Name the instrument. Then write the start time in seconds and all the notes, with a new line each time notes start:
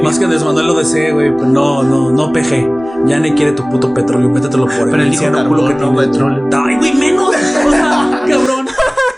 analog polysynth
Already playing: B3 E4 G4
3.28 B3 D4 G4
6.64 B3 D4 F#4